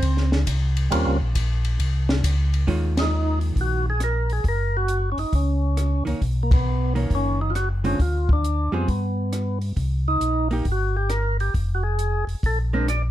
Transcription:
0.00 0.46 C#2 medium
0.00 0.29 C4 medium
0.00 0.30 C5 loud
0.00 kick soft
0.00 ride medium
0.17 snare soft
0.32 snare medium
0.47 0.90 C2 loud
0.47 kick soft
0.47 hi-hat pedal medium
0.47 ride medium
0.77 ride medium
0.91 1.05 D#2 medium
0.91 1.17 G3 medium
0.91 1.18 A#3 medium
0.91 1.18 C4 medium
0.91 1.18 C#4 medium
0.91 1.18 F4 medium
0.91 kick soft
0.91 ride medium
1.07 1.21 C#2 medium
1.20 1.34 A#1 medium
1.35 1.78 A#1 loud
1.35 kick soft
1.35 hi-hat pedal medium
1.35 ride medium
1.65 ride medium
1.79 2.22 C2 medium
1.79 kick soft
1.79 ride medium
2.09 snare medium
2.24 2.66 C#2 loud
2.24 kick soft
2.24 hi-hat pedal medium
2.24 ride medium
2.54 ride medium
2.67 3.52 D#2 medium
2.67 3.91 D#3 medium
2.67 3.91 G#3 medium
2.67 3.91 C#4 medium
2.67 3.92 F4 medium
2.67 kick soft
2.67 open hi-hat soft
2.97 3.39 D#4 loud
2.97 snare medium
2.97 ride medium
3.41 open hi-hat soft
3.56 4.40 A#1 medium
3.56 kick soft
3.56 open hi-hat soft
3.61 3.86 F#4 medium
3.90 4.02 G#4 medium
4.00 4.32 A#4 medium
4.00 cross-stick medium
4.00 closed hi-hat medium
4.30 4.45 G#4 medium
4.30 open hi-hat soft
4.44 5.14 F#1 medium
4.44 kick soft
4.44 open hi-hat soft
4.48 4.77 A#4 medium
4.77 5.10 F#4 medium
4.88 closed hi-hat medium
5.12 5.19 C#4 medium
5.17 5.25 F#1 soft
5.17 5.34 D#4 medium
5.17 open hi-hat soft
5.32 6.03 C#2 medium
5.32 6.04 C#4 medium
5.32 kick soft
5.32 open hi-hat soft
5.77 cross-stick medium
5.77 closed hi-hat soft
6.05 6.14 C#2 soft
6.05 6.19 D#3 medium
6.05 6.20 A#3 medium
6.05 6.20 C#4 medium
6.05 open hi-hat soft
6.22 7.06 B1 medium
6.22 kick soft
6.22 open hi-hat soft
6.43 6.52 A#3 medium
6.51 6.94 B3 loud
6.51 kick medium
6.51 ride medium
6.95 7.52 D#3 medium
6.95 7.52 A#3 medium
6.95 7.52 C#4 medium
6.95 open hi-hat soft
7.10 7.95 F#1 medium
7.10 kick soft
7.10 open hi-hat soft
7.15 7.40 C#4 medium
7.41 7.52 D#4 medium
7.50 7.54 F4 medium
7.55 7.69 F#4 medium
7.55 cross-stick medium
7.55 closed hi-hat medium
7.84 7.98 D3 medium
7.84 7.98 G#3 medium
7.84 7.98 C4 medium
7.84 8.01 C#4 medium
7.84 7.98 F4 medium
7.84 open hi-hat soft
7.99 8.69 D2 medium
7.99 8.31 F4 medium
7.99 kick soft
7.99 open hi-hat soft
8.29 8.72 D4 medium
8.29 kick soft
8.44 closed hi-hat medium
8.72 8.87 F2 medium
8.72 8.86 G3 medium
8.72 8.87 B3 medium
8.72 8.89 C4 medium
8.72 8.86 F4 medium
8.72 8.87 G#4 medium
8.88 9.73 G2 medium
8.88 9.59 B3 medium
8.88 kick soft
8.88 open hi-hat soft
9.33 cross-stick medium
9.33 closed hi-hat medium
9.61 open hi-hat soft
9.76 10.18 C2 medium
9.76 kick soft
9.76 open hi-hat soft
10.08 10.48 D#4 loud
10.21 10.62 A#1 medium
10.21 closed hi-hat medium
10.51 10.64 A#3 medium
10.51 10.65 D#4 medium
10.51 10.65 G4 medium
10.51 open hi-hat soft
10.65 11.50 G1 medium
10.65 kick soft
10.65 open hi-hat soft
10.72 10.96 F#4 medium
10.97 11.11 G4 medium
11.10 11.37 A#4 loud
11.10 cross-stick medium
11.10 closed hi-hat medium
11.40 11.54 G4 medium
11.40 open hi-hat soft
11.54 12.24 F1 medium
11.54 kick soft
11.54 open hi-hat soft
11.75 11.84 F#4 medium
11.83 12.25 G#4 loud
11.99 closed hi-hat medium
12.27 12.35 F1 soft
12.27 open hi-hat soft
12.43 13.10 A#1 medium
12.43 12.59 A4 medium
12.43 kick soft
12.43 open hi-hat soft
12.73 12.86 G#3 medium
12.73 12.87 C4 medium
12.73 12.87 D4 medium
12.73 12.87 A#4 medium
12.88 13.02 D5 loud
12.88 cross-stick medium
12.88 closed hi-hat medium

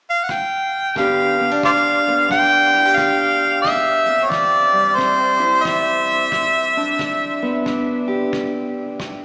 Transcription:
0.10 0.25 F5 loud
0.23 0.33 F#5 medium
0.29 0.97 G5 medium
0.29 kick medium
0.95 1.57 G2 medium
0.95 1.62 D3 medium
0.95 1.38 B3 medium
0.95 1.39 D4 medium
0.95 2.73 G4 medium
0.95 1.59 F5 medium
0.95 kick medium
1.39 1.51 B3 medium
1.51 2.29 D4 soft
1.63 2.25 D3 medium
1.63 1.71 C5 medium
1.63 1.71 D5 medium
1.63 2.26 F5 loud
1.63 kick medium
2.08 3.61 B3 medium
2.29 2.91 G2 medium
2.29 3.60 D4 medium
2.29 2.97 G5 loud
2.29 kick medium
2.74 2.85 E4 medium
2.85 3.64 G4 soft
2.95 3.60 D3 medium
2.95 3.61 F5 medium
2.95 kick medium
3.62 4.26 C3 medium
3.62 4.25 E5 medium
3.62 kick medium
4.06 4.96 C4 medium
4.24 4.32 C#5 medium
4.30 4.92 E3 medium
4.30 4.97 D5 loud
4.30 kick medium
4.73 7.42 G3 medium
4.95 5.58 G2 medium
4.95 6.28 C4 medium
4.95 5.65 C5 medium
4.95 kick medium
5.40 6.31 E4 medium
5.64 6.27 E3 medium
5.64 7.65 E5 loud
5.64 kick medium
6.32 6.94 G2 medium
6.32 kick medium
6.77 7.66 D4 medium
6.99 7.61 D3 medium
6.99 kick medium
7.42 8.97 B3 medium
7.65 8.28 G2 medium
7.65 8.97 D4 medium
7.65 kick medium
8.08 9.25 G4 medium
8.32 8.95 D3 medium
8.32 kick medium
8.99 9.25 G2 medium
8.99 kick medium

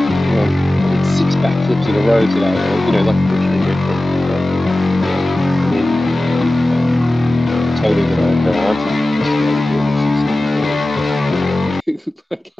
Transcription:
0.00 0.10 A3 medium
0.09 0.78 F#2 loud
0.09 0.44 C#3 loud
0.09 0.44 F#3 loud
0.44 0.79 C#3 medium
0.44 0.81 F#3 medium
0.79 2.19 F#2 medium
0.79 1.85 C#3 medium
0.79 1.83 F#3 medium
1.84 2.20 C#3 medium
1.84 2.21 F#3 medium
2.21 2.89 F#2 medium
2.21 2.56 C#3 medium
2.21 2.54 F#3 medium
2.55 2.90 C#3 medium
2.55 2.91 F#3 medium
2.90 3.60 F#2 loud
2.90 3.27 C#3 loud
2.90 3.25 F#3 loud
3.26 3.61 C#3 medium
3.26 3.62 F#3 medium
3.61 5.00 F#2 medium
3.61 4.67 C#3 medium
3.61 4.65 F#3 medium
4.66 5.01 C#3 medium
4.66 5.02 F#3 medium
5.01 5.69 F#2 medium
5.01 5.37 C#3 medium
5.01 5.35 F#3 medium
5.36 5.70 C#3 medium
5.36 5.69 F#3 medium
5.71 6.40 E2 loud
5.71 6.06 B2 loud
5.71 6.05 E3 loud
6.06 6.42 B2 medium
6.06 6.43 E3 medium
6.41 7.80 E2 medium
6.41 7.47 B2 medium
6.41 7.45 E3 medium
7.46 7.82 B2 medium
7.46 7.82 E3 medium
7.81 8.50 E2 medium
7.81 8.17 B2 medium
7.81 8.15 E3 medium
8.17 8.51 B2 medium
8.17 8.50 E3 medium
8.51 9.20 D3 loud
8.51 8.88 A3 loud
8.51 8.86 D4 loud
8.87 9.22 A3 medium
8.87 9.22 D4 medium
9.21 10.61 D3 medium
9.21 10.28 A3 medium
9.21 10.25 D4 medium
10.27 10.61 A3 medium
10.27 10.63 D4 medium
10.62 11.30 D3 medium
10.62 10.97 A3 medium
10.62 10.95 D4 medium
10.97 11.31 A3 medium
10.97 11.30 D4 medium
11.31 11.81 F#2 loud
11.31 11.67 C#3 loud
11.31 11.66 F#3 loud
11.66 11.81 C#3 medium
11.66 11.81 F#3 medium

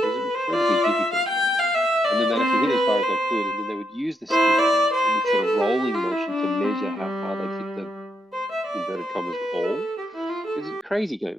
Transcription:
0.03 0.35 B4 medium
0.35 0.51 C5 medium
0.53 0.81 F4 medium
0.53 0.83 D5 loud
0.84 1.14 E5 loud
1.13 1.28 F5 loud
1.29 1.59 G5 loud
1.59 1.75 F5 loud
1.74 2.06 E5 loud
2.04 2.37 D5 loud
2.35 2.66 C4 medium
2.35 2.68 C5 loud
2.69 3.01 B4 loud
3.03 3.66 C5 medium
4.30 4.59 E4 medium
4.30 4.59 C5 loud
4.59 4.92 D5 loud
4.93 5.25 C5 medium
5.27 5.42 B4 medium
5.44 5.60 A4 medium
5.61 5.94 G4 medium
5.94 6.11 F4 medium
6.11 6.28 E4 medium
6.29 6.62 D4 medium
6.64 6.98 C4 medium
6.98 7.98 G3 medium
8.33 8.48 C5 medium
8.52 8.67 E5 medium
8.66 8.98 D5 medium
8.98 9.30 C5 medium
9.33 9.65 B4 medium
9.64 9.97 A4 medium
9.98 10.04 G4 medium
10.15 10.30 E4 medium
10.29 10.45 F4 medium
10.46 10.62 A4 medium
10.62 10.81 G4 medium

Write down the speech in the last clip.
It was incredibly difficult, and then they'd have to hit as far as they could, and then they would use the stick in this sort of rolling motion to measure how far they'd hit the inverted commas ball. It's a crazy game.